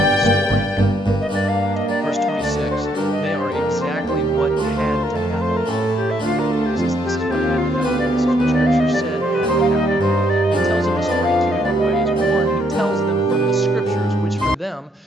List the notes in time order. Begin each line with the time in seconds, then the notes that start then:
Already playing: G2 A#3 D4 G4 D5 G5
0.23 G1 G2 A#3
0.51 G1 G2 A#3
0.78 G1 G2 A#3
1.06 G1 G2 A#3
1.21 D#5
1.29 A#3 D4 G4
1.33 G2 A#3 D4 D5 A#5
1.48 F5
1.76 D#5
1.88 G3 D5 A#5
2.02 D#5
2.16 F5
2.28 D#5
2.39 D2 A3 D4 F#4 D5 A5
2.44 D2 F#4
2.70 C5
2.83 A4
2.95 G2 D4 G4 A#4 G5
3.12 D#5
3.25 D5
3.39 C5
3.52 F2 A#3 D4 A#4
3.81 C5
3.94 D5
4.06 D#2 G3 G4 C5
4.36 A#4
4.48 A#4
4.57 A3 D4 F4
4.61 D2 A3 F4 A4 A5
4.76 C5
5.03 A#4
5.15 F2 A3 A4 A5
5.30 A#4
5.41 C5
5.57 A#4
5.66 A2 A3 C#4 E4 G4 A4
5.97 G4
6.10 E5
6.20 D2 A3 D4 F4
6.24 D2 F4
6.39 A#4
6.51 A4
6.66 G4
6.77 F2 C4 F4
7.05 G4
7.19 A4
7.31 D#2 F4 G4 F5
7.58 F4
7.72 C5
7.81 D2 B3 F4 G4 B4
7.86 D2 G4
7.99 D5
8.27 C5
8.38 D#2 G4 B4 D#5
8.54 D5
8.66 F5
8.80 D#5
8.93 F2 G3 D5
9.20 C5
9.34 B4
9.43 D#2 C4 D#4 G4
9.47 D#2 D#4 C5 G5
9.61 F5
9.74 D#5
9.88 D5
10.01 G2 D#4 C5 D#5
10.30 D5
10.44 D#5
10.52 F2 F3 G#3 D4 F4 F5
10.56 F2 D5
10.83 C5
10.97 D#5
11.08 F2 B3 G4 D5 F5
11.23 F5
11.52 D#5
11.64 D2 G3 B3 D5 B5
11.79 D#5
11.93 F5
12.06 D#5
12.16 D#2 C4 G4 D5 G5
12.45 C5
12.60 A#4
12.71 G2 G3 D4 G4 A#4 G5
13.29 B2 B4 C5
13.86 G#2
14.38 C2 C3 D#4 G4 C6
14.43 C6